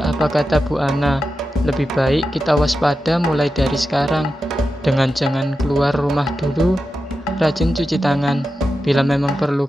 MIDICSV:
0, 0, Header, 1, 4, 480
1, 0, Start_track
1, 0, Tempo, 336134
1, 780, Time_signature, 12, 3, 24, 8
1, 13507, End_track
2, 0, Start_track
2, 0, Title_t, "Bombo"
2, 57, Note_on_c, 9, 37, 30
2, 200, Note_off_c, 9, 37, 0
2, 299, Note_on_c, 9, 37, 100
2, 442, Note_off_c, 9, 37, 0
2, 781, Note_on_c, 9, 37, 33
2, 781, Note_on_c, 9, 43, 111
2, 924, Note_off_c, 9, 37, 0
2, 924, Note_off_c, 9, 43, 0
2, 1261, Note_on_c, 9, 37, 32
2, 1404, Note_off_c, 9, 37, 0
2, 1741, Note_on_c, 9, 37, 101
2, 1884, Note_off_c, 9, 37, 0
2, 2220, Note_on_c, 9, 37, 37
2, 2220, Note_on_c, 9, 43, 110
2, 2363, Note_off_c, 9, 37, 0
2, 2363, Note_off_c, 9, 43, 0
2, 2713, Note_on_c, 9, 37, 31
2, 2856, Note_off_c, 9, 37, 0
2, 2945, Note_on_c, 9, 37, 31
2, 3087, Note_off_c, 9, 37, 0
2, 3185, Note_on_c, 9, 37, 103
2, 3328, Note_off_c, 9, 37, 0
2, 3669, Note_on_c, 9, 37, 38
2, 3669, Note_on_c, 9, 43, 117
2, 3811, Note_off_c, 9, 37, 0
2, 3811, Note_off_c, 9, 43, 0
2, 4629, Note_on_c, 9, 37, 106
2, 4772, Note_off_c, 9, 37, 0
2, 5115, Note_on_c, 9, 37, 30
2, 5115, Note_on_c, 9, 43, 105
2, 5258, Note_off_c, 9, 37, 0
2, 5258, Note_off_c, 9, 43, 0
2, 5597, Note_on_c, 9, 37, 29
2, 5739, Note_off_c, 9, 37, 0
2, 5832, Note_on_c, 9, 37, 28
2, 5975, Note_off_c, 9, 37, 0
2, 6067, Note_on_c, 9, 37, 82
2, 6209, Note_off_c, 9, 37, 0
2, 6550, Note_on_c, 9, 43, 99
2, 6693, Note_off_c, 9, 43, 0
2, 7039, Note_on_c, 9, 37, 30
2, 7182, Note_off_c, 9, 37, 0
2, 7277, Note_on_c, 9, 37, 33
2, 7420, Note_off_c, 9, 37, 0
2, 7516, Note_on_c, 9, 37, 98
2, 7659, Note_off_c, 9, 37, 0
2, 7758, Note_on_c, 9, 37, 29
2, 7901, Note_off_c, 9, 37, 0
2, 7994, Note_on_c, 9, 37, 29
2, 7994, Note_on_c, 9, 43, 90
2, 8137, Note_off_c, 9, 37, 0
2, 8137, Note_off_c, 9, 43, 0
2, 8475, Note_on_c, 9, 37, 27
2, 8618, Note_off_c, 9, 37, 0
2, 8716, Note_on_c, 9, 37, 28
2, 8859, Note_off_c, 9, 37, 0
2, 8953, Note_on_c, 9, 37, 92
2, 9095, Note_off_c, 9, 37, 0
2, 9430, Note_on_c, 9, 37, 33
2, 9430, Note_on_c, 9, 43, 100
2, 9572, Note_off_c, 9, 37, 0
2, 9572, Note_off_c, 9, 43, 0
2, 9912, Note_on_c, 9, 37, 31
2, 10055, Note_off_c, 9, 37, 0
2, 10379, Note_on_c, 9, 37, 107
2, 10522, Note_off_c, 9, 37, 0
2, 10866, Note_on_c, 9, 37, 35
2, 10866, Note_on_c, 9, 43, 99
2, 11009, Note_off_c, 9, 37, 0
2, 11009, Note_off_c, 9, 43, 0
2, 11345, Note_on_c, 9, 37, 30
2, 11488, Note_off_c, 9, 37, 0
2, 11589, Note_on_c, 9, 37, 33
2, 11732, Note_off_c, 9, 37, 0
2, 11825, Note_on_c, 9, 37, 98
2, 11968, Note_off_c, 9, 37, 0
2, 12304, Note_on_c, 9, 37, 37
2, 12304, Note_on_c, 9, 43, 112
2, 12447, Note_off_c, 9, 37, 0
2, 12447, Note_off_c, 9, 43, 0
2, 12784, Note_on_c, 9, 37, 33
2, 12926, Note_off_c, 9, 37, 0
2, 13259, Note_on_c, 9, 37, 117
2, 13402, Note_off_c, 9, 37, 0
2, 13507, End_track
3, 0, Start_track
3, 0, Title_t, "Djembe"
3, 59, Note_on_c, 9, 63, 54
3, 68, Note_on_c, 9, 64, 107
3, 185, Note_on_c, 9, 62, 80
3, 202, Note_off_c, 9, 63, 0
3, 211, Note_off_c, 9, 64, 0
3, 309, Note_on_c, 9, 63, 82
3, 328, Note_off_c, 9, 62, 0
3, 430, Note_on_c, 9, 62, 75
3, 452, Note_off_c, 9, 63, 0
3, 547, Note_off_c, 9, 62, 0
3, 547, Note_on_c, 9, 62, 62
3, 552, Note_off_c, 9, 62, 0
3, 552, Note_on_c, 9, 62, 75
3, 672, Note_on_c, 9, 63, 78
3, 695, Note_off_c, 9, 62, 0
3, 782, Note_off_c, 9, 63, 0
3, 782, Note_on_c, 9, 63, 86
3, 782, Note_on_c, 9, 64, 91
3, 925, Note_off_c, 9, 63, 0
3, 925, Note_off_c, 9, 64, 0
3, 1266, Note_on_c, 9, 62, 99
3, 1409, Note_off_c, 9, 62, 0
3, 1499, Note_on_c, 9, 62, 58
3, 1499, Note_on_c, 9, 63, 58
3, 1506, Note_on_c, 9, 64, 87
3, 1642, Note_off_c, 9, 62, 0
3, 1642, Note_off_c, 9, 63, 0
3, 1649, Note_off_c, 9, 64, 0
3, 1746, Note_on_c, 9, 63, 82
3, 1889, Note_off_c, 9, 63, 0
3, 1983, Note_on_c, 9, 62, 83
3, 2126, Note_off_c, 9, 62, 0
3, 2222, Note_on_c, 9, 63, 92
3, 2222, Note_on_c, 9, 64, 88
3, 2229, Note_off_c, 9, 63, 0
3, 2229, Note_on_c, 9, 63, 84
3, 2364, Note_off_c, 9, 64, 0
3, 2371, Note_off_c, 9, 63, 0
3, 2463, Note_on_c, 9, 62, 70
3, 2468, Note_off_c, 9, 62, 0
3, 2468, Note_on_c, 9, 62, 75
3, 2610, Note_off_c, 9, 62, 0
3, 2710, Note_on_c, 9, 62, 99
3, 2853, Note_off_c, 9, 62, 0
3, 2948, Note_on_c, 9, 64, 81
3, 2952, Note_on_c, 9, 63, 68
3, 3090, Note_off_c, 9, 64, 0
3, 3095, Note_off_c, 9, 63, 0
3, 3185, Note_on_c, 9, 63, 89
3, 3328, Note_off_c, 9, 63, 0
3, 3432, Note_on_c, 9, 62, 74
3, 3439, Note_off_c, 9, 62, 0
3, 3439, Note_on_c, 9, 62, 73
3, 3582, Note_off_c, 9, 62, 0
3, 3672, Note_on_c, 9, 63, 96
3, 3672, Note_on_c, 9, 64, 101
3, 3673, Note_off_c, 9, 63, 0
3, 3673, Note_on_c, 9, 63, 84
3, 3814, Note_off_c, 9, 64, 0
3, 3816, Note_off_c, 9, 63, 0
3, 3916, Note_on_c, 9, 62, 84
3, 4059, Note_off_c, 9, 62, 0
3, 4390, Note_on_c, 9, 62, 74
3, 4390, Note_on_c, 9, 63, 67
3, 4533, Note_off_c, 9, 62, 0
3, 4533, Note_off_c, 9, 63, 0
3, 4633, Note_on_c, 9, 62, 112
3, 4750, Note_on_c, 9, 63, 79
3, 4776, Note_off_c, 9, 62, 0
3, 4892, Note_off_c, 9, 63, 0
3, 5109, Note_on_c, 9, 63, 91
3, 5109, Note_on_c, 9, 64, 95
3, 5111, Note_off_c, 9, 63, 0
3, 5111, Note_on_c, 9, 63, 82
3, 5231, Note_on_c, 9, 62, 106
3, 5252, Note_off_c, 9, 64, 0
3, 5254, Note_off_c, 9, 63, 0
3, 5351, Note_off_c, 9, 62, 0
3, 5351, Note_on_c, 9, 62, 65
3, 5356, Note_on_c, 9, 63, 75
3, 5494, Note_off_c, 9, 62, 0
3, 5498, Note_off_c, 9, 63, 0
3, 5715, Note_on_c, 9, 63, 85
3, 5826, Note_on_c, 9, 62, 96
3, 5829, Note_off_c, 9, 63, 0
3, 5829, Note_on_c, 9, 63, 64
3, 5947, Note_off_c, 9, 63, 0
3, 5947, Note_on_c, 9, 63, 76
3, 5969, Note_off_c, 9, 62, 0
3, 6090, Note_off_c, 9, 63, 0
3, 6312, Note_on_c, 9, 63, 81
3, 6314, Note_on_c, 9, 62, 57
3, 6434, Note_off_c, 9, 62, 0
3, 6434, Note_on_c, 9, 62, 102
3, 6455, Note_off_c, 9, 63, 0
3, 6549, Note_on_c, 9, 63, 81
3, 6549, Note_on_c, 9, 64, 80
3, 6556, Note_off_c, 9, 63, 0
3, 6556, Note_on_c, 9, 63, 82
3, 6577, Note_off_c, 9, 62, 0
3, 6692, Note_off_c, 9, 64, 0
3, 6698, Note_off_c, 9, 63, 0
3, 6910, Note_on_c, 9, 63, 82
3, 7053, Note_off_c, 9, 63, 0
3, 7264, Note_on_c, 9, 62, 59
3, 7264, Note_on_c, 9, 63, 59
3, 7407, Note_off_c, 9, 62, 0
3, 7407, Note_off_c, 9, 63, 0
3, 7989, Note_on_c, 9, 62, 25
3, 7989, Note_on_c, 9, 63, 75
3, 7989, Note_on_c, 9, 64, 81
3, 7993, Note_off_c, 9, 63, 0
3, 7993, Note_on_c, 9, 63, 104
3, 8132, Note_off_c, 9, 62, 0
3, 8132, Note_off_c, 9, 64, 0
3, 8136, Note_off_c, 9, 63, 0
3, 8229, Note_on_c, 9, 62, 56
3, 8230, Note_on_c, 9, 63, 69
3, 8372, Note_off_c, 9, 62, 0
3, 8373, Note_off_c, 9, 63, 0
3, 8469, Note_on_c, 9, 62, 23
3, 8470, Note_on_c, 9, 63, 75
3, 8612, Note_off_c, 9, 62, 0
3, 8613, Note_off_c, 9, 63, 0
3, 8708, Note_on_c, 9, 63, 55
3, 8710, Note_on_c, 9, 62, 76
3, 8851, Note_off_c, 9, 63, 0
3, 8852, Note_off_c, 9, 62, 0
3, 8949, Note_on_c, 9, 63, 109
3, 9092, Note_off_c, 9, 63, 0
3, 9189, Note_on_c, 9, 62, 60
3, 9192, Note_on_c, 9, 63, 84
3, 9332, Note_off_c, 9, 62, 0
3, 9335, Note_off_c, 9, 63, 0
3, 9426, Note_on_c, 9, 63, 78
3, 9426, Note_on_c, 9, 64, 78
3, 9437, Note_off_c, 9, 63, 0
3, 9437, Note_on_c, 9, 63, 81
3, 9569, Note_off_c, 9, 64, 0
3, 9579, Note_off_c, 9, 63, 0
3, 9672, Note_on_c, 9, 62, 80
3, 9814, Note_off_c, 9, 62, 0
3, 9912, Note_on_c, 9, 63, 94
3, 10055, Note_off_c, 9, 63, 0
3, 10149, Note_on_c, 9, 63, 83
3, 10151, Note_off_c, 9, 63, 0
3, 10151, Note_on_c, 9, 62, 60
3, 10151, Note_on_c, 9, 63, 62
3, 10294, Note_off_c, 9, 62, 0
3, 10294, Note_off_c, 9, 63, 0
3, 10392, Note_on_c, 9, 63, 85
3, 10535, Note_off_c, 9, 63, 0
3, 10633, Note_on_c, 9, 62, 74
3, 10776, Note_off_c, 9, 62, 0
3, 10868, Note_on_c, 9, 63, 82
3, 10868, Note_on_c, 9, 64, 92
3, 11010, Note_off_c, 9, 63, 0
3, 11010, Note_off_c, 9, 64, 0
3, 11111, Note_on_c, 9, 62, 63
3, 11254, Note_off_c, 9, 62, 0
3, 11585, Note_on_c, 9, 63, 58
3, 11728, Note_off_c, 9, 63, 0
3, 12062, Note_on_c, 9, 62, 69
3, 12205, Note_off_c, 9, 62, 0
3, 12297, Note_on_c, 9, 63, 94
3, 12297, Note_on_c, 9, 64, 94
3, 12306, Note_on_c, 9, 62, 80
3, 12440, Note_off_c, 9, 63, 0
3, 12440, Note_off_c, 9, 64, 0
3, 12449, Note_off_c, 9, 62, 0
3, 13012, Note_on_c, 9, 62, 62
3, 13012, Note_on_c, 9, 63, 60
3, 13154, Note_off_c, 9, 62, 0
3, 13154, Note_off_c, 9, 63, 0
3, 13263, Note_on_c, 9, 62, 84
3, 13405, Note_off_c, 9, 62, 0
3, 13507, End_track
4, 0, Start_track
4, 0, Title_t, "Drums"
4, 61, Note_on_c, 9, 56, 48
4, 204, Note_off_c, 9, 56, 0
4, 547, Note_on_c, 9, 56, 46
4, 690, Note_off_c, 9, 56, 0
4, 784, Note_on_c, 9, 56, 61
4, 927, Note_off_c, 9, 56, 0
4, 1263, Note_on_c, 9, 56, 51
4, 1406, Note_off_c, 9, 56, 0
4, 1745, Note_on_c, 9, 56, 50
4, 1887, Note_off_c, 9, 56, 0
4, 1990, Note_on_c, 9, 56, 58
4, 2132, Note_off_c, 9, 56, 0
4, 2465, Note_on_c, 9, 56, 52
4, 2608, Note_off_c, 9, 56, 0
4, 2951, Note_on_c, 9, 56, 48
4, 3094, Note_off_c, 9, 56, 0
4, 3439, Note_on_c, 9, 56, 55
4, 3582, Note_off_c, 9, 56, 0
4, 3671, Note_on_c, 9, 56, 61
4, 3813, Note_off_c, 9, 56, 0
4, 4146, Note_on_c, 9, 56, 49
4, 4289, Note_off_c, 9, 56, 0
4, 4868, Note_on_c, 9, 56, 60
4, 5011, Note_off_c, 9, 56, 0
4, 5348, Note_on_c, 9, 56, 51
4, 5491, Note_off_c, 9, 56, 0
4, 5828, Note_on_c, 9, 56, 56
4, 5970, Note_off_c, 9, 56, 0
4, 6315, Note_on_c, 9, 56, 51
4, 6458, Note_off_c, 9, 56, 0
4, 6549, Note_on_c, 9, 56, 69
4, 6692, Note_off_c, 9, 56, 0
4, 7024, Note_on_c, 9, 56, 55
4, 7167, Note_off_c, 9, 56, 0
4, 7507, Note_on_c, 9, 56, 50
4, 7650, Note_off_c, 9, 56, 0
4, 7740, Note_on_c, 9, 56, 61
4, 7882, Note_off_c, 9, 56, 0
4, 8224, Note_on_c, 9, 56, 53
4, 8367, Note_off_c, 9, 56, 0
4, 8702, Note_on_c, 9, 56, 52
4, 8845, Note_off_c, 9, 56, 0
4, 9183, Note_on_c, 9, 56, 51
4, 9326, Note_off_c, 9, 56, 0
4, 9421, Note_on_c, 9, 56, 68
4, 9429, Note_on_c, 9, 64, 68
4, 9563, Note_off_c, 9, 56, 0
4, 9571, Note_off_c, 9, 64, 0
4, 9910, Note_on_c, 9, 63, 80
4, 10053, Note_off_c, 9, 63, 0
4, 10154, Note_on_c, 9, 63, 21
4, 10297, Note_off_c, 9, 63, 0
4, 10384, Note_on_c, 9, 56, 48
4, 10384, Note_on_c, 9, 64, 71
4, 10527, Note_off_c, 9, 56, 0
4, 10527, Note_off_c, 9, 64, 0
4, 10616, Note_on_c, 9, 56, 57
4, 10759, Note_off_c, 9, 56, 0
4, 10865, Note_on_c, 9, 63, 81
4, 11007, Note_off_c, 9, 63, 0
4, 11103, Note_on_c, 9, 56, 49
4, 11246, Note_off_c, 9, 56, 0
4, 11345, Note_on_c, 9, 64, 82
4, 11487, Note_off_c, 9, 64, 0
4, 11580, Note_on_c, 9, 56, 47
4, 11723, Note_off_c, 9, 56, 0
4, 11821, Note_on_c, 9, 63, 68
4, 11964, Note_off_c, 9, 63, 0
4, 12058, Note_on_c, 9, 56, 47
4, 12201, Note_off_c, 9, 56, 0
4, 12291, Note_on_c, 9, 56, 56
4, 12305, Note_on_c, 9, 64, 69
4, 12434, Note_off_c, 9, 56, 0
4, 12448, Note_off_c, 9, 64, 0
4, 12775, Note_on_c, 9, 56, 49
4, 12787, Note_on_c, 9, 63, 77
4, 12918, Note_off_c, 9, 56, 0
4, 12930, Note_off_c, 9, 63, 0
4, 13030, Note_on_c, 9, 63, 22
4, 13173, Note_off_c, 9, 63, 0
4, 13266, Note_on_c, 9, 64, 65
4, 13267, Note_on_c, 9, 56, 53
4, 13409, Note_off_c, 9, 56, 0
4, 13409, Note_off_c, 9, 64, 0
4, 13507, End_track
0, 0, End_of_file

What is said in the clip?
apa kata Bu Ana, lebih baik kita waspada mulai dari sekarang. Dengan jangan keluar rumah dulu, rajin cuci tangan. Bila memang perlu